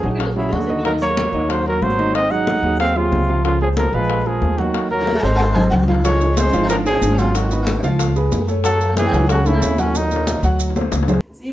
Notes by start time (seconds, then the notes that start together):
0.03 A#1 F#3 F#4 G#4, high bongo, high conga
0.20 high bongo, high conga
0.36 C#3 F#3 E4 F#4 G#4, high bongo, high conga
0.52 D#2 D3 F#4, high bongo, low bongo, high conga
0.69 D#3 D#4 D#5, high bongo, high conga
0.85 D#3 F#3 D#4 A#4 D#5, high bongo, high conga
1.01 F#3 A#3 F#4 A#4 C#5, high conga
1.17 high bongo, high conga
1.32 D#2 D#3 D#4 D#5, high bongo, high conga
1.50 F#3 C5, high bongo, high conga
1.66 F#3 F#4 A#4, high bongo, high conga
1.81 G#1 F#3 C5, high bongo, low bongo, high conga
1.98 D#3 D#4 D#5, high bongo, high conga
2.15 C4 D#5, high bongo, high conga
2.31 F#3 D#4 F#4 G#4 F#5, high conga
2.47 high bongo, high conga
2.63 D#2 F#3 F#4 G#4, high bongo, high conga
2.80 C4 F5, high bongo, high conga
2.96 C3 F#3 F4 G#4, high bongo, high conga
3.12 C#2, high bongo, low bongo, high conga
3.28 F3 F4 F5, high bongo, high conga
3.45 C#3 F3 F4 F5, high bongo, high conga
3.61 F3 G#3 G#4 C5, high conga
3.77 F3 A#4, high bongo, high conga
3.92 A#1 F3 G#3 F4 B4 F5, high bongo, high conga
4.10 high bongo, high conga
4.26 F3 G#3 G#4 A#4, high bongo, high conga
4.41 D#2, high bongo, low bongo, high conga
4.58 D#3 F#3 F#4 F#5, high bongo, high conga
4.74 high bongo, high conga
4.91 F#3 A#3 A#4 C#5, high conga
5.07 high bongo, high conga
5.23 G#1 G#3 C4 C5 D#5, high bongo
5.40 high bongo
5.51 high bongo
5.56 C4 C5 D#5, low conga
5.72 C#2, low conga
5.83 low bongo
5.88 F3 F4 F5, low conga
5.94 low bongo
6.04 F3 G#3 F4 C#5 F5, high bongo, high conga, maracas
6.21 high conga, maracas
6.37 G#3 G#4 C5, high bongo, high conga, maracas
6.53 G#1 F3 F4 F5, high bongo, high conga, maracas
6.69 F3 A#4, high bongo, high conga, maracas
6.86 F3 G#3 G#4 C5, high bongo, high conga, maracas
7.01 G#1, high bongo, low bongo, high conga, maracas
7.18 C#3 F#3 F4 F#4 F#5, high bongo, high conga, maracas
7.35 D#3 F#4, high bongo, high conga, maracas
7.51 B3 B4 D#5, high conga, maracas
7.67 high bongo, high conga, maracas
7.83 C#2 F3 F4 F5, high bongo, high conga, maracas
7.99 high bongo, high conga, maracas
8.16 G#3 G#4 B4, high bongo, high conga, maracas
8.31 F#2, high bongo, low bongo, high conga, maracas
8.48 A3 A4 C#5, high bongo, high conga, maracas
8.64 F#3 F#4 A4 F#5, high bongo, high conga, maracas
8.81 high conga, maracas
8.97 E3 A3 G#4 A4 C#5, high bongo, high conga, maracas
9.12 C#2 F#3 F#4 F#5, high bongo, high conga, maracas
9.29 C#3 F#4, high bongo, high conga, maracas
9.45 C#3 A3 E4 A4 C#5, high bongo, high conga, maracas
9.61 D#2, high bongo, low bongo, high conga, maracas
9.78 A2 F#3 C#4 F#4 F#5, high bongo, high conga, maracas
9.95 A#2 D#4, high bongo, high conga, maracas
10.11 A#3 A#4 C#5, high conga, maracas
10.16 high bongo
10.27 high conga, maracas
10.43 D2 F#3 F#4 F#5, high conga, maracas
10.59 high conga, maracas
10.70 low bongo
10.76 A3 A4 C5, high conga, maracas
10.81 low bongo
10.91 C#2, low bongo, high conga, maracas
11.03 low bongo
11.08 G#3 G#4 C5, low conga, maracas
11.13 low bongo